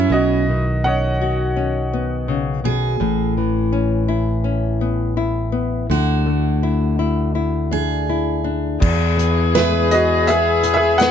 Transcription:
Already playing: nylon-string guitar C#4 E4, steel-string acoustic guitar C#4
0.00 steel-string acoustic guitar E4
0.10 fingered electric bass B1, nylon-string guitar B2, upright piano F#4 D#5
0.49 nylon-string guitar D#3
0.84 nylon-string guitar C#4, upright piano C#5 D#5 F#5
1.21 nylon-string guitar F#4
1.56 nylon-string guitar C#4
1.93 nylon-string guitar B3
2.28 nylon-string guitar C#3
2.64 nylon-string guitar B2, steel-string acoustic guitar G#4
3.00 fingered electric bass A1, nylon-string guitar A2
3.37 nylon-string guitar E3
3.72 nylon-string guitar C#4
4.08 nylon-string guitar E4
4.44 nylon-string guitar C#4
4.81 nylon-string guitar B3
5.17 nylon-string guitar E4
5.52 nylon-string guitar B3
5.90 fingered electric bass D2, nylon-string guitar D3, steel-string acoustic guitar F#4
6.26 nylon-string guitar A3
6.63 nylon-string guitar E4
6.99 nylon-string guitar E4
7.35 nylon-string guitar E4
7.71 nylon-string guitar D4, steel-string acoustic guitar G#4
8.09 nylon-string guitar E4
8.44 nylon-string guitar D4
8.80 nylon-string guitar E2, fingered electric bass E2, string section E3 E4 G#4 B4, viola G#4, kick, crash
9.17 nylon-string guitar E3, closed hi-hat
9.54 nylon-string guitar G#3, upright piano E4 B4, steel-string acoustic guitar B4, snare, closed hi-hat
9.91 upright piano F#4 D#5, nylon-string guitar G#4, closed hi-hat
10.27 nylon-string guitar B3, upright piano G#4 E5, closed hi-hat
10.63 nylon-string guitar E3, closed hi-hat
10.74 upright piano G#4 E5
10.98 nylon-string guitar B3, upright piano B4 F#5, snare, closed hi-hat

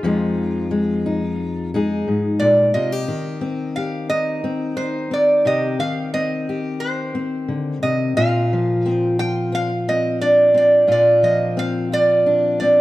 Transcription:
Already playing: resonator guitar played with a steel bar F4
0.03 steel-string acoustic guitar F2 F3 G#3 D#4
0.71 steel-string acoustic guitar G#3
1.06 steel-string acoustic guitar D#4
1.74 steel-string acoustic guitar G#3 D#4 G#4
2.08 steel-string acoustic guitar G#2
2.40 steel-string acoustic guitar A#2, resonator guitar played with a steel bar D5
2.74 steel-string acoustic guitar C3 F4, resonator guitar played with a steel bar D#5
2.92 steel-string acoustic guitar G4
3.08 steel-string acoustic guitar D#3
3.41 steel-string acoustic guitar C4
3.76 steel-string acoustic guitar G4, resonator guitar played with a steel bar F5
4.10 steel-string acoustic guitar D#4, resonator guitar played with a steel bar D#5
4.44 steel-string acoustic guitar C4
4.77 steel-string acoustic guitar D#4, resonator guitar played with a steel bar C5
5.11 steel-string acoustic guitar C4, resonator guitar played with a steel bar D5
5.45 steel-string acoustic guitar C3 G4, resonator guitar played with a steel bar D#5
5.79 steel-string acoustic guitar D#3, resonator guitar played with a steel bar F5
6.14 steel-string acoustic guitar C4, resonator guitar played with a steel bar D#5
6.49 steel-string acoustic guitar G4
6.80 resonator guitar played with a steel bar C5
7.15 steel-string acoustic guitar C4
7.48 steel-string acoustic guitar D3
7.83 steel-string acoustic guitar C3, resonator guitar played with a steel bar D#5
8.17 steel-string acoustic guitar A#2 F4, resonator guitar played with a steel bar F5
8.53 steel-string acoustic guitar F3
8.86 steel-string acoustic guitar C4
8.91 resonator guitar played with a steel bar D#5
9.19 steel-string acoustic guitar F4, resonator guitar played with a steel bar G5
9.52 steel-string acoustic guitar C4, resonator guitar played with a steel bar F5
9.88 steel-string acoustic guitar C4, resonator guitar played with a steel bar D#5
10.21 steel-string acoustic guitar D4, resonator guitar played with a steel bar D5
10.54 steel-string acoustic guitar C4, resonator guitar played with a steel bar D5
10.87 steel-string acoustic guitar A#2 F4
10.92 resonator guitar played with a steel bar D5
11.23 steel-string acoustic guitar F3, resonator guitar played with a steel bar D#5
11.57 steel-string acoustic guitar C4, resonator guitar played with a steel bar F5
11.92 steel-string acoustic guitar F4, resonator guitar played with a steel bar D5
12.26 steel-string acoustic guitar D4
12.60 steel-string acoustic guitar C4, resonator guitar played with a steel bar D5

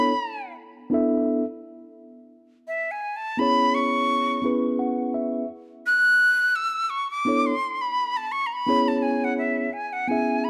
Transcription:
Already playing: tine electric piano B3 D4 E4 A4 C#5, flute B5
0.90 tine electric piano B3 D4 E4 A4
0.94 tine electric piano E5
2.67 flute E5
2.91 flute G#5
3.16 flute A5
3.37 tine electric piano B3 C#4 E4 G#4, flute B5
3.41 tine electric piano C#5
3.74 flute C#6
4.42 tine electric piano B3 C#4 E4 G#4 B4
4.79 tine electric piano F#5
5.14 tine electric piano E5
5.86 flute F#6
6.55 flute E6
6.90 flute C#6
7.11 flute D6
7.25 tine electric piano B3 D4 E4 A4 C#5
7.46 flute C6
7.81 flute B5
8.17 flute A5
8.32 flute C#6
8.46 flute A#5
8.53 flute B5
8.66 tine electric piano B3 C#4 E4 G#4 C#5
8.88 flute A5
9.02 flute G#5
9.24 flute F#5
9.38 flute E5
9.73 flute G#5
9.93 flute F#5
10.08 tine electric piano B3 C#4 E4 G#4 E5, flute G#5
10.44 flute B5

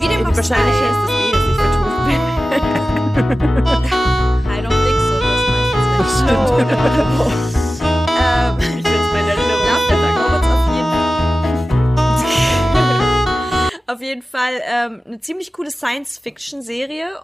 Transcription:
Already playing: tenor saxophone E4
0.03 upright bass B1, upright piano B3 D#4 E4 G#4
0.29 upright bass E2, upright piano B3 D#4 E4 G#4
0.55 upright bass G#1, upright piano B3 D#4 E4 G#4, tenor saxophone G#4
0.81 upright bass G#1, upright piano B3 D#4 E4 G#4
1.07 upright piano B3 D#4 E4 G#4, tenor saxophone B4
1.33 upright bass F#1, upright piano B3 D#4 E4 G#4, tenor saxophone A4
1.46 upright bass E1
1.58 upright bass E1, upright piano B3 D#4 E4 B4, tenor saxophone G#4
1.84 upright piano B3 D#4 E4 G#4, tenor saxophone F#4
1.98 upright bass E1
2.10 upright bass B1, upright piano B3 D#4 E4 B4, tenor saxophone E4
2.36 upright bass E2, upright piano B3 D#4 E4 G#4, tenor saxophone D#4
2.62 upright bass G#2, upright piano B3 D#4 E4 G#4
2.88 upright bass G#2, upright piano B3 D#4 E4 G#4
3.14 upright bass B1, upright piano B3 D#4 E4 F#4
3.40 upright bass B1, upright piano B3 D#4 F#4 G#4
3.47 upright piano A4
3.65 tenor saxophone E4
3.91 upright piano B3 D#4 F#4 A4, tenor saxophone F#4
4.05 upright bass B1
4.18 upright bass B1, upright piano B3 D#4 F#4 A4
4.44 upright bass A1, upright piano B3 D#4 F#4 A4
4.70 upright bass F#1, upright piano B3 D#4 F#4 A4, tenor saxophone A4
4.96 upright bass A1, upright piano B3 D#4 F#4 A4
5.21 upright bass A1, upright piano B3 D#4 F#4 A4, tenor saxophone B4
5.47 upright bass A#1, upright piano B3 D#4 F#4 A4
5.73 upright bass B1, upright piano B3 D#4 F#4 A4, tenor saxophone G#4
5.99 upright piano B3 D#4 F#4 A4, tenor saxophone F#4
6.13 upright bass B1
6.25 upright bass F#1, upright piano B3 D#4 F#4 A4, tenor saxophone E4
6.45 tenor saxophone D4
6.51 upright bass B2, upright piano B3 D#4 F#4 A4, tenor saxophone D#4
6.77 upright bass B1, upright piano B3 D#4 F#4 A4
7.03 upright bass B1, upright piano B3 D#4 F#4 A4
7.29 upright bass A1, upright piano B3 D#4 F#4 A4
7.54 upright bass D#2, upright piano B3 D#4 F#4 G#4
7.79 upright bass E2, upright piano B3 D#4 E4 G#4, tenor saxophone D#4
8.06 upright piano B3 D#4 E4 G#4, tenor saxophone E4
8.20 upright bass E2
8.33 upright bass B1, upright piano B3 D#4 E4 G#4
8.58 upright bass E3, upright piano B3 D#4 E4 G#4
8.84 upright bass E2, upright piano B3 D#4 E4 G#4, tenor saxophone G#4
9.10 upright bass E2, upright piano B3 D#4 E4 G#4
9.36 upright bass D#2, upright piano B3 D#4 E4 G#4, tenor saxophone B4
9.62 upright bass D#2, upright piano B3 D#4 E4 G#4
9.88 upright bass E2, upright piano B3 D#4 E4 G#4, tenor saxophone G#4
10.15 upright piano B3 D#4 E4 B4, tenor saxophone F#4
10.28 upright bass E2
10.40 upright bass B1, upright piano B3 D#4 E4 G#4, tenor saxophone E4
10.66 upright bass E3, upright piano B3 D#4 E4 G#4, tenor saxophone D#4
10.92 upright bass E2, upright piano B3 D#4 E4 G#4
11.17 upright bass E2, upright piano B3 D#4 E4 G#4
11.43 upright piano B3 D#4 E4 G#4 E5
11.69 upright bass B1, upright piano B3 D#4 F#4 G#4 B5
11.77 upright piano A4
11.97 tenor saxophone D#4
12.21 upright piano B3 D#4 F#4 A4, tenor saxophone E4
12.35 upright bass B1
12.47 upright bass F#1, upright piano B3 D#4 F#4 A4
12.73 upright bass B2, upright piano B3 D#4 F#4 A4, tenor saxophone F#4
12.98 upright bass B1, upright piano B3 D#4 F#4 A4, tenor saxophone G#4
13.24 upright bass D#2, upright piano B3 D#4 F#4 A4, tenor saxophone F#4
13.51 upright bass D#2, upright piano B3 D#4 F#4 A4, tenor saxophone F#4

